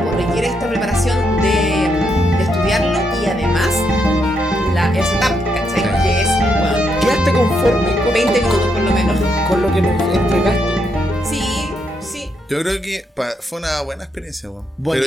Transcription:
Already playing: F3 A4
0.00 F4 C5 F5
0.12 A#1, low bongo, low conga, low timbale
0.28 F3 F4 F5, low bongo, low conga, low timbale
0.44 A#4, high conga, low agogo, claves
0.60 A#3 A#4 D5, high conga
0.75 high conga, low agogo, claves
0.91 F1 F3 F4 G4 F5, high conga, low agogo
1.07 A4, high conga
1.23 A3 A4 C5, high conga, low agogo
1.38 C2 A4, high conga, low agogo, claves
1.54 D#3 D#4 D#5, high conga, low agogo
1.70 D#3 D#4 G4 D#5, high conga
1.85 A4, high conga, low agogo, claves
2.01 G3 A#3 G4, high conga, low agogo
2.16 F2, high conga, low agogo
2.32 A3 A4 C5, high conga, low conga, low agogo, claves
2.48 F3 F4 D#5 F5, high conga, low conga
2.63 A#1, high conga, low agogo
2.80 F3 F4 F5, high conga, low agogo
2.95 D5, high conga, low agogo, claves
3.11 A#3 A#4 D5, high conga
3.26 high conga, low agogo, claves
3.41 F1 F3 F4 A#4 F5, high conga, low agogo
3.58 C5, high conga
3.73 A3 A4 C5, high conga, low agogo
3.89 C2 C5, high conga, low agogo, claves
4.04 D#3 D#4 D#5, high conga, low agogo
4.19 D#3 D#4 A#4 D#5, high conga
4.36 C5, high conga, low agogo, claves
4.51 G3 G4 A#4, high conga, low agogo
4.67 F2, high conga, low agogo
4.82 A3 A4 C5, high conga, low conga, low agogo, claves
4.98 F3 F4 D5 F5, high conga
5.14 A#1, high conga, low timbale, low agogo
5.30 F3 F4 F5, low agogo
5.45 D5, cowbell, high conga, low agogo, claves
5.61 A#3 A#4 D5, high conga
5.77 cowbell, high conga, low agogo, claves
5.92 F1 F3 F4 F5 G5, cowbell, high conga, low agogo
6.08 cowbell, high conga
6.24 A3 A4 C5, cowbell, high conga, low agogo
6.39 C2 F5, cowbell, high conga, low timbale, low agogo, claves
6.55 D#3 D#4 D#5, high conga, low agogo
6.71 D#3 D#4 D#5, cowbell, high conga
6.86 C5, cowbell, low agogo, claves
7.02 G3 G4 A#4, cowbell, high conga, low agogo
7.18 F2, high conga, low agogo
7.33 A3 A4 C5, cowbell, high conga, low conga, low agogo, claves
7.49 F3 F4 D#5 F5, high conga, low conga
7.65 A#1, cowbell, high conga, low timbale, low agogo
7.81 F3 F4 F5, high conga, low agogo
7.97 D5, cowbell, high conga, low agogo, claves
8.12 A#3 A#4 D5, high conga
8.28 cowbell, high conga, low agogo, claves
8.43 F1 F3 F4 C5 F5, cowbell, low agogo
8.60 cowbell
8.74 A3 A4 C5, cowbell, high conga, low agogo
8.89 C2, cowbell, high conga, low agogo, claves
9.06 D#3 D#4 C5 D#5, high conga, low agogo
9.21 D#3 D#4 A#4 D#5, cowbell, high conga
9.37 cowbell, high conga, low agogo, claves
9.52 G3 G4 A#4, cowbell, high conga, low agogo
9.67 F2, high bongo, high conga, low agogo
9.84 A3 A4 C5, cowbell, high bongo, high conga, low conga, low agogo, claves
9.99 F3 F4 D#5 F5, high bongo, high conga, high timbale
10.14 A#1, cowbell, low bongo, high conga, low timbale, low agogo
10.30 F3 F4 F5, low bongo, high conga, low timbale, low agogo
10.46 A#1 D5, cowbell, high conga, low agogo, claves
10.61 F3 F4 A#4, high conga
10.77 cowbell, high conga, low agogo, claves
10.92 F1 D#3 D#4 A#4 D#5, cowbell, high conga, low agogo
11.09 C5, cowbell, high conga
11.24 A3 A4 C5, cowbell, high conga, low agogo
11.40 C2 C5, cowbell, high conga, low timbale, low agogo, claves
11.56 D#3 D#4 D#5, high conga, low agogo
11.71 D#3 D#4 A#4 D#5, cowbell, high conga
11.87 C5, cowbell, high conga, low agogo, claves
12.02 G3 G4 A#4, cowbell, high conga, low agogo
12.18 F2, high conga, low agogo
12.34 A3 A4 C5, cowbell, high conga, low conga, low agogo, claves
12.49 D#3 D#4 D#5, high conga
12.65 F2, cowbell, high conga, low timbale, low agogo
12.82 D#3 D#4 D#5, low agogo

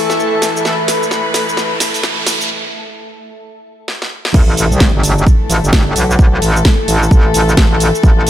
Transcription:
Already playing: E3 A3 E4 A4 E5 A5, riser
0.10 snare, cabasa
0.20 cabasa
0.42 snare, open hi-hat, cabasa
0.57 cabasa
0.65 E3 A3 E4 A4 B4, snare, cabasa
0.88 snare, open hi-hat, cabasa
1.03 cabasa
1.11 snare, cabasa
1.34 snare, open hi-hat, cabasa
1.49 cabasa
1.57 snare, cabasa
1.80 snare, open hi-hat, cabasa
1.94 open hi-hat, cabasa
2.03 snare, cabasa
2.27 snare, open hi-hat, cabasa
2.41 cabasa
3.88 snare
4.02 snare
4.25 snare
4.34 A1 E3 A3 A4, kick, crash, impact, cabasa
4.57 open hi-hat, cabasa
4.71 C2, cabasa
4.80 kick, snare, cabasa
4.94 G1
5.03 open hi-hat, cabasa
5.18 cabasa
5.27 kick, cabasa
5.50 A1, open hi-hat, cabasa
5.64 G1, cabasa
5.73 kick, snare, cabasa
5.96 B1, open hi-hat, cabasa
6.11 cabasa
6.19 kick, cabasa
6.42 A1, open hi-hat, cabasa
6.57 cabasa
6.65 kick, snare, cabasa
6.88 A1, open hi-hat, cabasa
7.03 cabasa
7.11 A1, kick, cabasa
7.34 A1, open hi-hat, cabasa
7.49 cabasa
7.57 A1, kick, snare, cabasa
7.80 open hi-hat, cabasa
7.95 cabasa
8.03 A1, kick, cabasa
8.27 open hi-hat

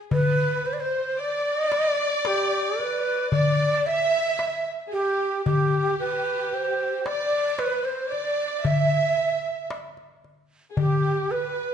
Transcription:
0.11 B4, darbuka dum
0.66 C5
0.73 D5
0.80 C5
1.19 D5
1.72 darbuka tek
2.25 G4, darbuka tek
2.80 B4, darbuka ka
3.32 D5, darbuka dum
3.86 E5
4.39 darbuka tek
4.87 G#4
4.92 G4, darbuka ka
5.46 G4, darbuka dum
5.73 darbuka ka
6.00 B4, darbuka ka
6.53 C5, darbuka ka
7.06 D5, darbuka tek
7.32 darbuka ka
7.58 B4, darbuka tek
7.85 C5
8.10 D5, darbuka ka
8.63 E5, darbuka dum
9.18 darbuka ka
9.70 darbuka tek
9.97 darbuka ka
10.24 darbuka ka
10.70 G#4
10.76 G4, darbuka dum
11.31 B4

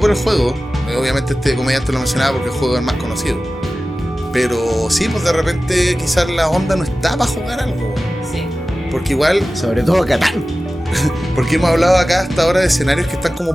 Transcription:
Already playing: G#4
0.00 B1 B2 A3 D4 F#4 B4 F#5, kick, closed hi-hat
0.04 F#4 B4 D6
0.21 closed hi-hat
0.38 A3 D4 F#4, kick, closed hi-hat
0.55 closed hi-hat
0.74 C#2 A4, snare, clap, closed hi-hat
0.93 closed hi-hat
1.10 B1, kick, closed hi-hat
1.28 closed hi-hat
1.45 B2 A3 D4 F#4 A4, kick, closed hi-hat
1.63 closed hi-hat
1.80 B1, kick, closed hi-hat
2.00 B4, snare, closed hi-hat
2.18 F#2 B2 A3 D4 F#4, snare, clap, closed hi-hat
2.36 closed hi-hat
2.54 D2 A4, closed hi-hat
2.72 closed hi-hat
2.88 E2 E3 F#3 G#3 D4 E4 G#4 B4 F#5, kick, closed hi-hat
2.92 F#4 G#4
3.27 kick, closed hi-hat
3.44 closed hi-hat
3.63 F#2 F#4, snare, clap, closed hi-hat
3.99 E2, kick, closed hi-hat
4.17 closed hi-hat
4.35 E3 G#3 D4 F#4, closed hi-hat
4.53 closed hi-hat
4.70 E2, closed hi-hat
4.90 closed hi-hat
5.07 E1 E3 G#3 D4 F#4, snare, clap, closed hi-hat
5.26 closed hi-hat
5.43 B1 G#4, kick, closed hi-hat
5.62 closed hi-hat
5.78 B1 B2 A3 C#4 D4 F#4 B4 F#5, kick, closed hi-hat
5.84 D4 B4
6.16 kick, closed hi-hat
6.33 closed hi-hat
6.53 C#2 A4, snare, clap, closed hi-hat
6.71 closed hi-hat
6.88 B1, kick, closed hi-hat
7.06 closed hi-hat
7.23 B2 A3 D4 F#4 A4, kick, closed hi-hat
7.59 B1, kick, closed hi-hat
7.78 B4, closed hi-hat
7.96 A1 B2 A3 D4 F#4, snare, clap, closed hi-hat
8.33 E2 A4, closed hi-hat
8.51 closed hi-hat
8.67 E2 E3 F#3 G#3 D4 E4 G#4 F#5, kick, closed hi-hat
8.72 F#4 G#4
8.89 closed hi-hat
9.06 kick, closed hi-hat
9.23 closed hi-hat
9.40 F#2 F#4, snare, clap, closed hi-hat
9.77 E2, kick, closed hi-hat
9.96 closed hi-hat
10.12 E3 G#3 D4 F#4, closed hi-hat
10.48 E2, closed hi-hat
10.68 closed hi-hat
10.85 E1 E3 G#3 D4 F#4 B4, clap
11.22 B1, snare
11.42 snare
11.56 B1 B2 F#3 A3 B3 D4 F#4 B4 C#5 A5, kick, splash
11.61 A4
11.94 D5, kick, closed hi-hat
12.11 closed hi-hat
12.30 C#2, snare, clap, closed hi-hat
12.66 B1 D5, kick, closed hi-hat
12.84 closed hi-hat
13.01 B2 A3 D4 F#4 C#5, kick, closed hi-hat

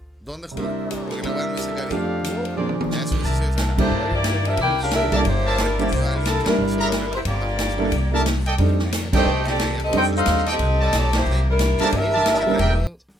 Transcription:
0.51 C3 G3
0.57 A#3 D4 A#4 C5 D5 E5, kick, ride
0.63 E4
0.90 G4 A#5, hi-hat pedal, ride
1.02 A5
1.07 A4, snare, ride
1.13 G5
1.21 C3 G3 A#3 D4 A#4 C5 D5 E5, kick, ride
1.26 E4
1.57 G4 A5, cross-stick, hi-hat pedal, ride
1.68 A4
1.74 G5
1.78 A#4, ride
1.90 F2 F3 A3 D4 G4 A4 D5 F5, kick, ride
2.24 A4, hi-hat pedal, ride
2.41 C5
2.45 ride
2.57 A#2 F3 C4 D4 G#4 A#4 C5 D5, high tom
2.69 high tom
2.81 high tom
2.91 snare, hi-hat pedal
3.12 kick, crash
3.23 C2 A#4 D5 E5 A5, kick
3.58 snare, hi-hat pedal, ride
3.77 G3 A#3 D4 E4 G4 A4 C5, kick, crash
3.91 G2
4.12 A#3 E4 G4 D5, kick
4.24 snare, hi-hat pedal, ride
4.45 D4 G4 A#4 E5, ride
4.57 C2, kick, ride
4.62 E4 A#4 D5 G5
4.83 D4 G4 A#4 F5
4.91 D4 G4 A#4 E5, snare, hi-hat pedal, ride
5.11 G3 A#3 D4 E4 A4 A#4 D5 E5 A5, kick, ride
5.15 A#3 E4 G4 D5
5.25 G1 A#3 E4 G4 C5, kick, ride
5.46 A#4 D5 E5 A5
5.58 G3 D4 E4 A#4, snare, hi-hat pedal, ride
5.78 G3 A#3 D4 E4 G4 C5 D5, ride
5.92 C2 A#3 E4 G4 C5, kick, ride
6.16 G3 D4 E4 A#4
6.26 G3 D4 E4 A4 A#4 D5 E5 A5, snare, hi-hat pedal, ride
6.46 G3 A#3 D4 E4 A#4, muted upright bass stroke, snare, ride
6.58 G1
6.79 A#4 D5 E5 A#5
6.92 snare, hi-hat pedal, ride
7.13 A#3 E4 G4 C5, ride
7.25 G1 A#3 F4 G4 D5, kick, ride
7.59 snare, hi-hat pedal, ride
7.78 G3 A#3 D4 E4 A4
7.92 C2, kick, ride
8.11 G3 A#3 D4 E4 A4 A#4 D5 E5 A5
8.26 snare, hi-hat pedal, ride
8.46 A4 D5 D#5 G5, ride
8.58 F2 G3 C4 D4 D#4 A4, kick, ride
8.79 snare
8.93 snare, hi-hat pedal, ride
9.12 G3 A3 C4 D4 D#4 A4 C5 D5 D#5 G5, kick, crash
9.16 G4
9.25 C2
9.47 C4 G4 A4 D5, snare
9.59 snare, hi-hat pedal, ride
9.80 ride
9.84 C4 G4 A4 D#5
9.91 F2 G3 C4 D4 D#4 A4, kick, ride
9.97 D#4 A4 C5 G5
10.18 D#4 A4 C5 F5
10.26 D#2, snare, hi-hat pedal, ride
10.46 A4 D5 D#5 G5, snare, ride
10.52 C4 G4 A4 D#5
10.59 C2, kick, ride
10.80 A4 D5 D#5 A5
10.93 B1, snare, hi-hat pedal, ride
10.97 C4 G4 A4 D5
11.13 A#3 C5, snare, ride
11.17 E4 G4
11.26 C2
11.50 G3 D4 E4 A#4
11.59 snare, hi-hat pedal, ride
11.79 G3 A#3 D4 E4 G4 A4 A#4 D5 E5 A5, muted upright bass stroke, ride
11.83 A#3 E4 C5
11.92 G1, kick, ride
11.97 D4 G4 A#4 E5
12.13 A#4 D5 E5 A5
12.26 snare, hi-hat pedal, ride
12.46 G3 A#3 D4 E4 A#4
12.59 E1 A#4 D5 E5 G5, kick, ride

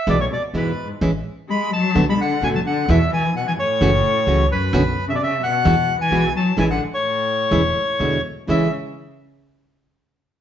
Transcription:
0.07 B1 B2 E3 G#3 B3 E4 D5
0.19 A2 C#5
0.31 B2 D5
0.54 E2 G#2 B2 E3 G#3 B3 E4 B4
1.01 A1 E3 G#3 C#4 E4
1.48 G#3 B5
1.73 F#3 A5
1.94 B1 B2 D3 A3 B3 F#4
2.08 G#3 B5
2.19 D3 F#5
2.42 F#1 B2 D3 A3 B3 F#4 G#5
2.53 F#3 A5
2.65 D3 F#5
2.89 E2 B2 E3 G#3 B3 E4 E5
3.11 E3 G#5
3.35 B2 F#5
3.47 E3 G#5
3.58 A2 C#5
3.81 F#1 C#3 E3 A3 C#4 F#4
4.27 C#2 C#3 E3 A3 C#4 F#4
4.50 F#2 B4
4.73 B1 B2 D3 B3 C#4 F#4
5.08 C#3 E5
5.14 B2 D5
5.21 C#3 E5
5.42 B2 F#5
5.65 E2 B2 E3 G#3 B3 F#4
6.00 E3 G#5
6.11 B1 B2 E3 G#3 B3 F#4
6.35 F#3 A5
6.57 A1 E3 G#3 C#4 E4 G#5
6.70 D3 F#5
6.93 A2 C#5
7.51 E1 E3 G#3 C#4 E4
8.00 E2 B2 D3 G#3 B3 E4
8.48 A1 A2 C#3 E3 G#3 C#4 E4 E5

